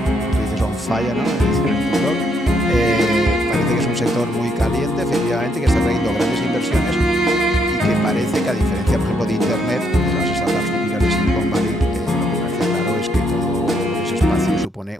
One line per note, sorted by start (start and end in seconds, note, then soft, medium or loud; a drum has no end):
0.00 0.86 C3 medium
0.00 1.36 D#3 medium
0.00 1.36 F#3 medium
0.00 1.37 G#3 medium
0.00 1.37 C4 medium
0.00 1.37 F#4 medium
0.05 0.85 F#3 medium
0.05 0.87 G#3 medium
0.05 0.87 C4 medium
0.05 0.88 G#4 medium
0.05 kick medium
0.05 shaker medium
0.20 shaker soft
0.33 kick loud
0.33 shaker medium
0.46 shaker medium
0.60 kick medium
0.60 shaker medium
0.73 shaker soft
0.86 1.13 F#3 medium
0.86 1.13 G#3 medium
0.86 1.12 A#3 medium
0.86 1.13 C4 medium
0.86 1.12 G#4 medium
1.13 1.39 F#3 soft
1.13 1.39 G#3 medium
1.13 1.38 A#3 medium
1.13 1.39 C4 medium
1.13 1.40 G#4 medium
1.26 snare loud
1.39 1.66 C#3 medium
1.39 5.63 C#3 medium
1.39 1.66 F3 medium
1.39 5.62 G#3 medium
1.39 1.66 G#3 medium
1.39 1.51 C4 medium
1.39 1.65 C4 medium
1.39 7.76 F4 medium
1.39 1.64 F4 loud
1.39 3.25 C5 medium
1.39 kick loud
1.39 shaker medium
1.54 shaker medium
1.66 1.92 G#3 soft
1.66 1.93 C4 medium
1.66 2.48 C#4 loud
1.66 1.93 F4 medium
1.80 shaker soft
1.93 2.20 F3 medium
1.93 2.20 G#3 medium
1.93 2.19 C4 medium
1.93 2.18 F4 medium
1.93 snare loud
1.93 shaker medium
2.06 shaker medium
2.20 2.46 G#3 soft
2.20 2.46 C4 medium
2.20 2.46 F4 medium
2.20 shaker medium
2.34 shaker soft
2.46 3.00 C#3 medium
2.46 2.99 F3 medium
2.46 2.99 G#3 medium
2.46 2.99 C4 medium
2.46 3.55 F4 loud
2.46 3.01 F4 medium
2.46 kick loud
2.46 shaker medium
2.60 shaker medium
2.73 kick medium
2.86 shaker medium
2.99 3.26 F3 medium
2.99 3.27 G#3 medium
2.99 3.27 C4 medium
2.99 3.26 F4 medium
2.99 snare loud
2.99 shaker medium
3.13 shaker medium
3.26 7.76 A#3 medium
3.26 3.53 A#3 soft
3.26 3.53 F4 soft
3.26 3.53 G#4 medium
3.26 kick loud
3.40 shaker medium
3.53 3.80 C#3 medium
3.53 3.80 F3 medium
3.53 3.80 A#3 medium
3.53 3.82 D#4 loud
3.53 3.79 F4 medium
3.53 3.78 G#4 medium
3.53 shaker medium
3.67 shaker medium
3.79 4.06 A#3 soft
3.79 4.06 C#4 loud
3.79 4.06 F4 soft
3.79 4.06 G#4 medium
3.79 shaker medium
3.94 shaker soft
4.06 4.33 F3 medium
4.06 4.33 A#3 medium
4.06 4.83 A#3 medium
4.06 4.33 F4 medium
4.06 4.32 G#4 medium
4.06 snare loud
4.06 shaker medium
4.19 shaker medium
4.33 4.59 A#3 soft
4.33 4.59 F4 soft
4.33 4.60 G#4 medium
4.33 shaker medium
4.47 shaker soft
4.60 5.13 C#3 medium
4.60 5.13 F3 medium
4.60 5.13 A#3 medium
4.60 5.14 F4 medium
4.60 5.13 G#4 medium
4.60 kick medium
4.60 shaker medium
4.73 shaker medium
4.87 shaker medium
5.00 shaker soft
5.13 5.40 F3 medium
5.13 5.26 A#3 medium
5.13 5.40 A#3 medium
5.13 5.40 F4 medium
5.13 5.39 G#4 medium
5.13 snare medium
5.13 shaker medium
5.26 shaker medium
5.40 5.52 A#3 medium
5.40 5.66 A#3 soft
5.40 5.67 F4 soft
5.40 5.67 G#4 medium
5.53 shaker medium
5.66 5.93 D#3 medium
5.66 9.90 D#3 medium
5.66 9.90 F#3 medium
5.66 5.94 F#3 medium
5.66 5.94 A#3 medium
5.66 5.91 C4 loud
5.66 5.93 D#4 medium
5.66 5.93 F4 loud
5.66 kick loud
5.66 shaker medium
5.81 shaker medium
5.93 6.20 A#3 soft
5.93 6.75 C#4 loud
5.93 6.20 D#4 soft
5.93 6.20 F4 medium
6.07 shaker soft
6.20 6.47 F#3 medium
6.20 6.47 A#3 medium
6.20 6.47 D#4 medium
6.20 6.46 F4 medium
6.20 snare loud
6.20 shaker medium
6.33 shaker medium
6.47 6.73 A#3 soft
6.47 6.73 D#4 soft
6.47 6.74 F4 medium
6.60 snare soft
6.60 shaker soft
6.74 7.32 D#3 medium
6.74 7.27 F#3 medium
6.74 7.26 A#3 medium
6.74 7.28 D#4 medium
6.74 7.81 F4 loud
6.74 7.27 F4 medium
6.74 kick loud
6.74 shaker medium
6.87 shaker medium
7.00 kick loud
7.00 shaker medium
7.13 shaker soft
7.27 7.81 F#3 medium
7.27 7.81 A#3 medium
7.27 7.81 D#4 medium
7.27 7.81 F4 medium
7.27 snare loud
7.27 shaker medium
7.40 shaker medium
7.54 kick loud
7.54 shaker soft
7.67 shaker medium
7.79 8.07 G#2 medium
7.79 8.07 D#3 medium
7.79 8.07 F#3 medium
7.79 14.17 G#3 medium
7.79 8.07 G#3 loud
7.79 8.06 C4 medium
7.79 8.08 D#4 loud
7.79 9.92 F#4 medium
7.79 8.05 G#4 medium
7.79 11.77 C5 medium
7.79 shaker medium
7.94 shaker medium
8.06 8.32 F#3 soft
8.06 8.33 G#3 soft
8.06 8.33 C4 soft
8.06 8.35 C#4 loud
8.06 8.33 G#4 medium
8.06 shaker medium
8.21 shaker soft
8.33 8.60 F#3 medium
8.33 8.60 G#3 medium
8.33 9.13 C4 medium
8.33 8.60 C4 medium
8.33 8.59 G#4 medium
8.33 snare loud
8.33 shaker medium
8.47 shaker medium
8.60 8.86 F#3 soft
8.60 8.87 G#3 soft
8.60 8.87 C4 soft
8.60 8.87 G#4 medium
8.60 kick loud
8.60 shaker soft
8.74 snare soft
8.74 shaker soft
8.87 9.41 G#2 medium
8.87 9.41 D#3 medium
8.87 9.39 F#3 medium
8.87 9.41 G#3 medium
8.87 9.41 C4 medium
8.87 9.42 G#4 medium
8.87 kick loud
8.87 shaker medium
9.00 shaker medium
9.27 shaker soft
9.40 9.94 F#3 medium
9.40 9.94 G#3 medium
9.40 9.93 C4 medium
9.40 9.83 D#4 loud
9.40 9.94 G#4 medium
9.40 snare loud
9.40 shaker medium
9.53 shaker soft
9.67 shaker soft
9.80 9.96 F#4 medium
9.80 shaker medium
9.94 10.20 C#3 medium
9.94 14.17 C#3 medium
9.94 14.17 F3 medium
9.94 10.21 F3 medium
9.94 10.21 G#3 medium
9.94 10.20 C4 medium
9.94 14.65 F4 medium
9.94 10.19 F4 medium
9.94 10.47 F4 loud
9.94 kick loud
9.94 shaker medium
10.08 shaker medium
10.20 10.46 G#3 soft
10.20 10.46 C4 medium
10.20 10.47 F4 medium
10.20 shaker medium
10.34 shaker soft
10.46 10.73 F3 medium
10.46 10.74 G#3 medium
10.46 10.73 C4 medium
10.46 10.97 F4 loud
10.46 10.72 F4 medium
10.46 snare loud
10.46 shaker medium
10.60 shaker medium
10.73 11.00 G#3 soft
10.73 11.00 C4 medium
10.73 11.00 F4 medium
10.88 shaker soft
11.00 11.54 C#3 medium
11.00 11.53 F3 medium
11.00 11.54 G#3 medium
11.00 11.53 C4 medium
11.00 11.55 F4 medium
11.00 11.26 F4 loud
11.00 kick loud
11.00 shaker medium
11.13 shaker medium
11.27 11.77 C#4 medium
11.27 kick medium
11.40 shaker soft
11.53 11.80 F3 medium
11.53 11.81 G#3 medium
11.53 11.81 C4 medium
11.53 11.79 F4 medium
11.53 snare loud
11.53 shaker medium
11.67 shaker medium
11.80 14.65 A#3 medium
11.80 12.06 A#3 soft
11.80 11.93 C#4 medium
11.80 12.06 F4 medium
11.80 12.06 G#4 medium
11.80 kick loud
11.80 shaker soft
11.94 shaker medium
12.06 12.34 C#3 medium
12.06 12.34 F3 loud
12.06 12.34 A#3 medium
12.06 12.55 C#4 medium
12.06 12.33 F4 medium
12.06 12.32 G#4 medium
12.06 shaker medium
12.21 shaker medium
12.33 12.60 A#3 soft
12.33 12.61 F4 medium
12.33 12.60 G#4 medium
12.33 shaker medium
12.48 shaker soft
12.54 12.62 F#4 medium
12.60 12.87 F3 medium
12.60 12.88 A#3 medium
12.60 13.14 F4 medium
12.60 12.87 F4 medium
12.60 12.86 G#4 medium
12.60 snare loud
12.60 shaker medium
12.74 shaker medium
12.87 13.13 A#3 soft
12.87 13.13 F4 soft
12.87 13.14 G#4 medium
12.87 shaker medium
13.02 shaker soft
13.14 13.67 C#3 medium
13.14 13.66 F3 medium
13.14 13.67 A#3 medium
13.14 13.68 F4 medium
13.14 13.68 G#4 medium
13.14 kick medium
13.14 shaker medium
13.27 shaker medium
13.41 shaker medium
13.54 shaker soft
13.67 13.94 F3 medium
13.67 13.94 A#3 medium
13.67 14.24 A#3 loud
13.67 13.93 F4 medium
13.67 13.93 G#4 medium
13.67 snare loud
13.67 shaker medium
13.81 shaker medium
13.94 14.20 A#3 soft
13.94 14.21 F4 medium
13.94 14.21 G#4 medium
13.94 shaker soft
14.07 shaker medium
14.20 14.47 D#3 medium
14.20 14.65 D#3 medium
14.20 14.48 F#3 loud
14.20 14.65 F#3 medium
14.20 14.47 A#3 medium
14.20 14.50 C4 loud
14.20 14.47 D#4 loud
14.20 14.46 F4 medium
14.20 kick loud
14.20 shaker medium
14.35 shaker medium
14.47 14.65 A#3 soft
14.47 14.65 C#4 loud
14.47 14.65 D#4 soft
14.47 14.65 F4 medium
14.47 shaker medium
14.62 shaker soft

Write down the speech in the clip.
como tú dices, on fire, ¿no? en tu blog. Eh, parece que es un sector muy caliente, efectivamente, que está trayendo grandes inversiones y que parece que a diferencia, por ejemplo, de Internet, de las startups típicas de Silicon Valley, eh, lo que parece claro es que todo lo que es espacio supone